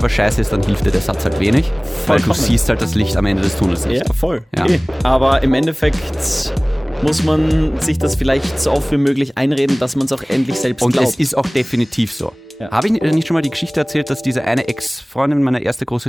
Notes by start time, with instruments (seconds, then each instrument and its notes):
Already playing: wobble bass E1
0.00 kick, closed hi-hat
0.20 wobble bass G1
0.32 kick, closed hi-hat
0.51 tonewheel organ D4 F#4 G4 B4
0.63 closed hi-hat
0.82 kick, closed hi-hat
0.84 closed hi-hat
0.88 closed hi-hat
0.90 closed hi-hat
0.92 snare, closed hi-hat
0.94 closed hi-hat
1.13 wobble bass D2, closed hi-hat
1.25 tonewheel organ D4 F#4 G4 B4, closed hi-hat
1.32 closed hi-hat
1.36 closed hi-hat
1.45 wobble bass E2, closed hi-hat
1.46 closed hi-hat
1.53 closed hi-hat
1.57 wobble bass E1, kick, closed hi-hat
1.88 cross-stick
1.98 cross-stick
2.07 fm bass E2, cross-stick, closed hi-hat
2.19 snare, closed hi-hat
2.38 wobble bass B1
2.50 kick, closed hi-hat
2.81 fm bass E2, closed hi-hat
3.01 tonewheel organ D4 F#4 G4 B4
3.13 kick, closed hi-hat
3.32 wobble bass D2, cross-stick
3.44 snare, closed hi-hat
3.64 closed hi-hat
3.74 wobble bass C#2, closed hi-hat
4.07 kick, closed hi-hat
4.38 cross-stick
4.57 fm bass E2, closed hi-hat
4.69 snare, closed hi-hat
4.89 wobble bass D2
5.00 kick, closed hi-hat
5.32 kick, closed hi-hat
5.51 tonewheel organ D4 F#4 G4 B4
5.63 closed hi-hat
5.82 wobble bass D2, kick
5.94 snare, closed hi-hat
6.13 closed hi-hat
6.25 closed hi-hat
6.45 wobble bass G1
6.57 wobble bass E1, kick, closed hi-hat
6.88 cross-stick
7.07 fm bass E2, closed hi-hat
7.19 snare, closed hi-hat
7.38 wobble bass B1
7.50 kick, closed hi-hat
7.82 fm bass E2, closed hi-hat
8.01 tonewheel organ D4 F#4 G4 B4
8.13 kick, closed hi-hat
8.32 wobble bass D2, cross-stick
8.44 snare, closed hi-hat
8.64 closed hi-hat
8.76 closed hi-hat
9.07 closed hi-hat
9.38 cross-stick
9.58 closed hi-hat
9.70 snare, closed hi-hat
10.01 closed hi-hat
10.32 snare, closed hi-hat
10.51 tonewheel organ D4 F#4 G4 B4, snare
10.63 closed hi-hat
10.82 closed hi-hat
10.94 snare, closed hi-hat
11.14 closed hi-hat
11.26 closed hi-hat
11.45 snare
11.57 ambient pad E4, closed hi-hat, crash
11.80 ambient pad A4
12.07 closed hi-hat
12.16 ambient pad D5, closed hi-hat
12.48 ambient pad G5, closed hi-hat
12.82 closed hi-hat
13.01 tonewheel organ E3 D4 F#4 G4 B4
13.13 closed hi-hat
13.44 closed hi-hat
13.70 closed hi-hat
13.75 closed hi-hat
14.07 closed hi-hat
14.57 closed hi-hat
14.69 closed hi-hat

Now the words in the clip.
was scheiße ist, dann hilft dir der Satz halt wenig. Weil du Vollkommen. siehst halt das Licht am Ende des Tunnels nicht. Ja, voll. Ja. Eh. Aber im Endeffekt muss man sich das vielleicht so oft wie möglich einreden, dass man es auch endlich selbst Und glaubt. es ist auch definitiv so. Ja. Habe ich nicht schon mal die Geschichte erzählt, dass diese eine Ex-Freundin meine erste große